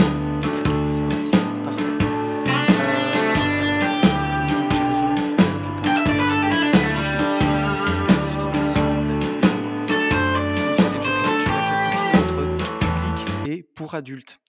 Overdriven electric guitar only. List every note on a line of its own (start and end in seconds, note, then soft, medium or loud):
2.49 2.69 D4 medium
2.72 2.92 A3 medium
2.93 3.14 D4 medium
3.15 3.36 A3 medium
3.35 3.57 D4 medium
3.60 3.81 D4 medium
3.82 5.12 G4 medium
5.87 5.97 G5 medium
5.97 6.05 E5 medium
6.09 6.19 D5 medium
6.20 6.28 B4 medium
6.29 6.42 A4 medium
6.42 6.46 G4 medium
6.51 6.62 E4 medium
6.62 6.71 D4 medium
6.73 6.83 B3 medium
6.83 6.93 A3 medium
6.95 8.94 G3 medium
9.91 10.12 A4 medium
10.12 10.33 C5 medium
10.36 11.00 D5 medium
11.05 11.25 C5 medium
11.26 11.47 A4 medium
11.49 12.13 G4 medium